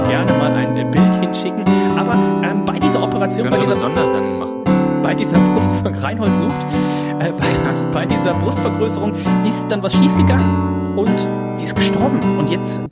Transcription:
\new Staff \with { instrumentName = "Nylon-string guitar" } { \time 4/4 \key b \phrygian \tempo 4 = 131 << { <a c' ees'>8 <a c' dis'>4. <a c' dis'>4. <g d' fis'>8~ | <g d' fis'>8 <g d' fis'>4. <g d' fis'>4. <c' g' b'>8~ | <c' g' b'>8 <c' g' b'>4. <fis c' e'>4. <fis b d'>8~ | <fis b d'>8 r4 <fis b d'>4 <fis b d'>4. |
<e bes d'>4. <e bes d'>4 <e bes d'>4. | <fis a d'>4 r8 <fis a d'>4 <fis a d'>4. | <g a dis'>4. <g a dis'>4 <g a dis'>4. | } \\ { b,2 fis2 | e2 b,2 | a2 d2 | g,2 d2 |
c2 g,2 | b,2 fis,2 | b,2 b,2 | } >> }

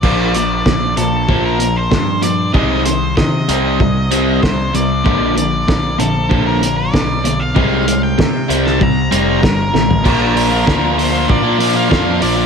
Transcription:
<<
  \new Staff \with { instrumentName = "Lead electric guitar" } { \time 4/4 \key bes \major \tempo 4 = 96 d''8 d''4 a'8. bes'8 c''8. d''8 | ees''8 c''8 ees''2 c''8 d''8~ | d''8 d''4 a'8. bes'8 d''4 f''16~ | f''8. g''4 a''16 bes''4 bes'4 |
bes'4. c''8 d''8. f''8. d''8 | }
  \new Staff \with { instrumentName = "Overdriven electric guitar" } { \clef bass \time 4/4 \key bes \major <bes, f bes>8 <bes, f>8 <bes, f>8 <bes, f>8 <bes, f bes>8 <bes, f>8 <bes, f>8 <bes, f>8 | <c ees aes>8 <c ees>8 <c ees>8 <c g c'>8 <c g>8 <c g c'>8 <c g>8 <c g>8 | <bes, d f>8 <bes, d>8 <bes, d>8 <bes, d>8 <bes, d f>8 <bes, d>8 <bes, d>8 <bes, d>8 | <c aes c'>8 <c aes>8 <c aes>8 <c g c'>8 <c g>8 <c g c'>8 <c g>8 <c g>8 |
<bes, f bes d' f'>8 <f bes d' f'>16 <bes d' f'>16 <bes, f bes d' f'>8. <bes d' f'>8 <bes d' f'>16 <f bes d' f'>16 <bes d' f'>16 <bes, f bes d' f'>8 <f bes d' f'>16 <bes d' f'>16 | }
  \new Staff \with { instrumentName = "Picked electric bass" } { \clef bass \time 4/4 \key bes \major bes,,4 bes,,8 bes,,8 bes,,4 g,4 | c,4 c8 c,4. c,8 c,8 | bes,,4 bes,,8 bes,,8 bes,,4 ces,4 | c,4 c8 c,4 f,,8 g,,8 a,,8 |
bes,,4 d,4 bes,4 f,8 bes,,8 | }
  \new DrumStaff \with { instrumentName = "Drums" } \drummode { \time 4/4 <cymc bd>8 hh8 <bd sn>8 hh8 bd8 hh8 <bd sn>8 hh8 | bd8 hh8 <bd sn>8 hh8 bd8 hh8 <bd sn>8 hh8 | bd8 hh8 <bd sn>8 hh8 bd8 hh8 <bd sn>8 hh8 | bd8 hh8 <bd sn>8 hh16 sn16 bd8 hh8 <bd sn>8 sn16 tomfh16 |
<cymc bd>8 hho8 <bd sn>8 hho8 bd8 hho8 <bd sn>8 hho8 | }
>>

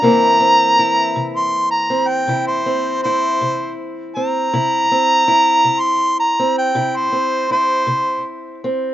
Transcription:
<<
  \new Staff \with { instrumentName = "Harmonica" } { \time 12/8 \key c \major \tempo 4. = 54 bes''4.~ bes''16 c'''8 bes''8 g''8 c''8. c''4 r8 bes''8~ | bes''4.~ bes''16 c'''8 bes''8 g''8 c''8. c''4 r4 | }
  \new Staff \with { instrumentName = "Steel-string acoustic guitar" } { \time 12/8 \key c \major << { <e bes c' e'>8 c'8 e'4. c'8 e'8 c'8 e'4. c'8 | e'8 c'8 e'4. c'8 e'8 c'8 e'4. c'8 | } \\ { c4 r8 c4 r8 c4 r8 c4 r8 | c4 r8 c4 r8 c4 r8 c4 r8 | } >> }
>>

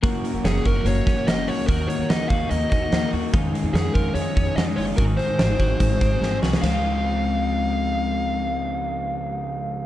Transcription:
<<
  \new Staff \with { instrumentName = "Lead electric guitar" } { \time 4/4 \key des \major \tempo 4 = 146 r4 aes'8 bes'8 des''4 ees''8 des''8 | bes'8 des''8 ees''8 f''8 ees''8 ees''4 r8 | r4 aes'8 bes'8 des''4 ees''8 des''8 | bes'8 c''2. r8 |
f''1~ | f''1 | }
  \new Staff \with { instrumentName = "Clean electric guitar" } { \time 4/4 \key des \major <bes ges'>8 bes8 des'8 ges'8 bes8 des'8 bes8 ges'8 | <ees ges'>8 bes8 ees'8 ges'8 bes8 des'16 ees'16 bes8 ges'8 | <ees f'>8 aes8 des'8 f'8 aes8 des'8 aes8 f'8 | <ees ges'>8 aes8 c'8 ges'8 aes8 c'8 aes8 ges'8 |
<aes c' f'>1~ | <aes c' f'>1 | }
  \new Staff \with { instrumentName = "Overdriven electric guitar" } { \time 4/4 \key des \major <ges, des ges bes des' ges'>8. <ges, des ges bes des' ges'>8 <ges, des ges bes des' ges'>8. <ges bes des' ges'>8. <ges bes des' ges'>8 <ges bes des' ges'>8. | <ees bes ees' ges'>8. <ees bes ees' ges'>8 <ees bes ees' ges'>8. <ees bes ees' ges'>8. <bes ees' ges'>8 <bes ees' ges'>8. | <f, ees aes des' ees' aes'>8. <f, ees aes des' ees' aes'>8 <f, ees aes des' ees' aes'>8. <aes des' ees' aes'>8. <aes des' ees' aes'>8 <aes des' ees' aes'>8. | <aes, ees ges aes c' aes'>8. <aes, ees ges aes c' aes'>8 <aes, ees ges aes c' aes'>8. <ges aes c' aes'>8. <ges aes c' aes'>8 <ges aes c' aes'>8. |
<des f aes c' aes'>1~ | <des f aes c' aes'>1 | }
  \new Staff \with { instrumentName = "Upright bass" } { \clef bass \time 4/4 \key des \major ges,,8 r16 ges,,16 ges,,8 ges,,8 ges,,8 ges,,8 ges,,8 des,8 | ees,8 r16 ees,16 ees,8 ees,8 ees,8 ees,8 ees,8 ees,8 | f,8 r16 f,16 f,8 f,8 f,8 f,8 f,8 ges,,8 | aes,,8 r16 aes,,16 aes,,8 aes,,8 aes,,8 aes,,8 aes,,8 c,8 |
des,1~ | des,1 | }
  \new DrumStaff \with { instrumentName = "Drums" } \drummode { \time 4/4 <hh bd>8 hh8 <hh sn>8 <hh bd>8 hh8 <hh bd sn>8 <hh sn>8 hho8 | <hh bd>8 hh8 <hh sn>8 <hh bd>8 hh8 <hh bd>8 <hh sn>8 hho8 | <hh bd>8 hh8 <hh sn>8 <hh bd>8 hh8 <hh bd>8 <hh sn>8 hho8 | <hh bd>8 hh8 <hh sn>8 <hh bd>8 <hh bd>8 <hh bd>8 sn8 sn16 sn16 |
<rb sn>4 r4 r4 r4 | r4 r4 r4 r4 | }
>>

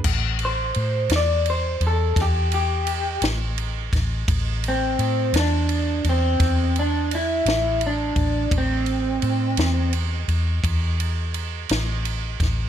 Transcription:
<<
  \new Staff \with { instrumentName = "Clean electric guitar" } { \time 12/8 \key a \minor \tempo 4. = 57 r8 c''4 d''8 c''8 a'8 g'8 g'4 r4. | r8 c'4 d'4 c'4 d'8 e'4 d'4 | c'2 r1 | }
  \new Staff \with { instrumentName = "Fingered electric bass" } { \clef bass \time 12/8 \key a \minor a,,4 a,8 e,4 e,8 e,4. a,,4 a,,8 | a,,4 a,8 e,4 e,8 e,4. a,,4 a,,8 | a,,4 a,8 e,4 e,8 e,4. a,,4 a,,8 | }
  \new DrumStaff \with { instrumentName = "Drums" } \drummode { \time 12/8 <cymc bd>8 cymr8 cymr8 <cymr sn>8 cymr8 cymr8 <bd cymr sn>8 cymr8 cymr8 <cymr sn>8 cymr8 <bd cymr sn>8 | <bd cymr>8 cymr8 cymr8 <cymr sn>8 cymr8 cymr8 <bd cymr sn>8 cymr8 cymr8 <cymr sn>8 cymr8 <bd cymr>8 | <bd cymr>8 cymr8 cymr8 <cymr sn>8 cymr8 cymr8 <bd cymr>8 cymr8 cymr8 <cymr sn>8 cymr8 <bd cymr sn>8 | }
>>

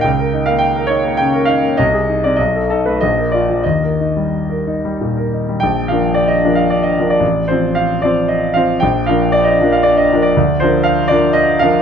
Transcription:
\new Staff \with { instrumentName = "Grand piano" } { \time 3/4 \key bes \mixolydian \tempo 4 = 111 << { g''8. f''16 g''8 des''8 g''8 f''8 | ees''8. d''16 dis''8 a'16 b'16 ees''8 d''8 | ees''2 r4 | \key bes \major g''8 f''8 d''16 ees''8 f''16 d''16 ees''8 d''16~ |
d''8 c''8 f''8 d''8 ees''8 f''8 | g''8 f''8 d''16 ees''8 f''16 d''16 ees''8 d''16~ | d''8 c''8 f''8 d''8 ees''8 f''8 | } \\ { des,16 bes'16 ees'16 bes8 bes'16 ees'16 bes16 des16 bes'16 ees'16 bes16 | c,16 aes'16 ees'16 c'16 b,,16 a'16 dis'16 a16 bes,,16 bes'16 f'16 f16 | ees,16 bes'16 ees'16 g8 bes'16 ees'16 g16 bes,16 bes'16 ees'16 g16 | bes,,8 <f d' bes'>4 <f d' bes'>4 <f d' bes'>8 |
a,,8 <f c'>4 <f c' c''>4 <f c' c''>8 | bes,,8 <f d' bes'>4 <f d' bes'>4 <f d' bes'>8 | d,8 <f d' bes'>4 <f d' bes'>4 <f d' bes'>8 | } >> }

